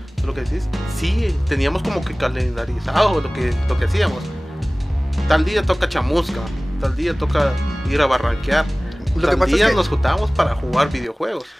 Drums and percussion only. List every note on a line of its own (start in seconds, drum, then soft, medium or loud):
0.08 closed hi-hat soft
0.18 kick loud
0.18 closed hi-hat medium
0.46 kick medium
0.46 closed hi-hat medium
0.73 snare loud
0.73 closed hi-hat medium
0.91 closed hi-hat medium
1.19 kick loud
1.19 closed hi-hat soft
1.29 closed hi-hat medium
1.47 closed hi-hat soft
1.57 kick loud
1.85 snare loud
1.85 closed hi-hat medium
2.02 closed hi-hat medium
2.13 snare soft
2.40 kick loud
2.40 closed hi-hat medium
2.58 snare soft
2.58 closed hi-hat medium
2.68 kick medium
2.86 snare medium
2.96 snare loud
2.96 closed hi-hat medium
3.13 closed hi-hat medium
3.41 kick loud
3.41 snare medium
3.41 closed hi-hat soft
3.51 kick medium
3.51 closed hi-hat medium
3.69 closed hi-hat medium
3.79 kick loud
4.07 snare loud
4.07 closed hi-hat medium
4.25 closed hi-hat medium
4.62 kick loud
4.62 closed hi-hat medium
4.80 closed hi-hat medium
4.90 kick medium
5.13 closed hi-hat medium
5.18 snare loud
5.63 kick loud
5.63 closed hi-hat soft
5.73 closed hi-hat medium
6.01 kick loud
6.29 snare loud
6.29 closed hi-hat medium
6.47 closed hi-hat medium
6.57 snare soft
6.84 kick loud
6.84 closed hi-hat medium
7.02 snare soft
7.02 closed hi-hat soft
7.04 snare soft
7.07 snare soft
7.09 snare soft
7.10 kick medium
7.10 snare soft
7.30 snare soft
7.30 closed hi-hat soft
7.40 snare loud
7.40 closed hi-hat medium
7.57 closed hi-hat medium
7.68 snare soft
7.85 kick loud
7.85 snare soft
7.85 closed hi-hat soft
7.95 kick medium
7.95 closed hi-hat medium
8.13 closed hi-hat soft
8.23 kick loud
8.51 snare loud
8.51 closed hi-hat medium
8.69 closed hi-hat medium
9.07 kick loud
9.07 closed hi-hat medium
9.24 closed hi-hat soft
9.34 kick medium
9.62 snare loud
9.62 closed hi-hat medium
9.80 closed hi-hat soft
10.08 kick loud
10.08 closed hi-hat soft
10.18 closed hi-hat medium
10.35 closed hi-hat soft
10.45 kick loud
10.73 snare loud
10.73 closed hi-hat medium
10.91 closed hi-hat medium
11.01 snare soft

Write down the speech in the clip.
de lo que decís, sí, teníamos como que calendarizado lo que, lo que hacíamos. Tal día toca chamusca, tal día toca ir a barranquear, Lo que tal es día que- nos juntábamos para jugar videojuegos.